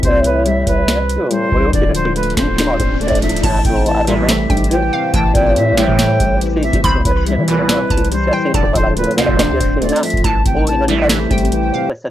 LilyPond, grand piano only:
\new Staff \with { instrumentName = "Grand piano" } { \clef bass \time 4/4 \key a \minor \tempo 4 = 141 c8 e8 g4 c'4 g8 e8 | d8 f8 a8 c'8 d'8 c'8 a8 f8 | a,8 c8 e8 g8 a8 g8 e8 c8 | a,8 c8 e8 g8 a8 g8 e8 c8 |
c8 e8 g4 c'4 g8 e8 | d8 f8 a8 c'8 d'8 c'8 a8 f8 | a,8 c8 e8 g8 a8 g8 e8 c8 | }